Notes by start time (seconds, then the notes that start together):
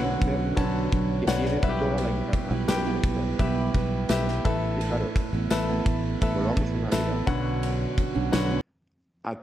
Already playing: B1 B2 D3 F#4 B4 C#5 F#5
0.03 B2 F#3 C#4 D4 F#4
0.21 B1, kick, ride
0.56 B1 B2 F#3 C#4 D4 F#4 B4 C#5 A5, kick, ride
0.63 D3
0.91 B1 F#3 C#4 D4 F#4, kick, ride
1.27 B1 D4 F#4 B4 C#5 F#5, snare, ride, tambourine
1.44 C#4 D4 F#4, snare
1.62 B1 B2 G3 B3 E4 F#4 B4 E5, kick, ride
1.69 G4
1.98 ride
2.33 kick, ride
2.51 B1 B2 G3 B3 E4 B4
2.68 B1 G4 B4 G5, snare, ride, tambourine
2.86 B2 G3 B3 E4 B4
3.03 B1, kick, ride
3.39 B1 B2 G3 B3 E4 G4 B4 E5, kick, ride
3.74 B1 G3 B3 E4 B4, kick, ride
4.09 B1 G4 B4 E5, snare, ride, tambourine
4.27 B3 E4 B4, snare
4.45 A1 A2 A3 B3 E4 A4 B4 E5, kick, ride
4.81 ride
5.16 kick, ride
5.33 A1 A3 B3 E4 A4
5.50 A1 A4 B4 E5, snare, ride, tambourine
5.69 A3 B3 E4 A4
5.86 A1, kick, ride
6.21 A1 A3 B3 E4 A4 B4 E5, kick, ride
6.57 A1 A3 B3 E4 A4, kick, ride
6.92 A1 A4 B4 E5, snare, ride, tambourine
7.09 B3 E4 A4
7.26 B1 B2 D3 F#3 C#4 D4 F#4 B4 C#5 F#5, kick, ride
7.63 ride
7.98 kick, ride
8.14 B1 B2 F#3 C#4 D4 F#4
8.32 B1 D3 F#4 B4 C#5 F#5, snare, ride, tambourine
8.50 B2 F#3 C#4 D4 F#4